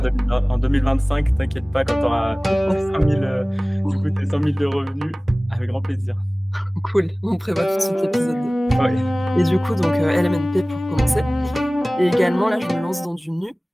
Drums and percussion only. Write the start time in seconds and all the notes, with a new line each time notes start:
0.19 darbuka tek
0.77 darbuka ka
1.33 darbuka ka
2.45 darbuka tek
2.74 darbuka ka
3.02 darbuka dum
3.59 darbuka tek
4.16 darbuka tek
4.30 darbuka ka
4.43 darbuka tek
4.57 darbuka ka
4.72 darbuka tek
4.87 darbuka ka
5.01 darbuka tek
5.14 darbuka ka
5.28 darbuka dum
5.85 darbuka tek
6.99 darbuka ka
7.56 darbuka ka
8.14 darbuka tek
8.43 darbuka ka
8.70 darbuka dum
8.99 darbuka ka
9.27 darbuka tek
10.98 darbuka dum
11.55 darbuka tek
12.12 darbuka ka
12.70 darbuka ka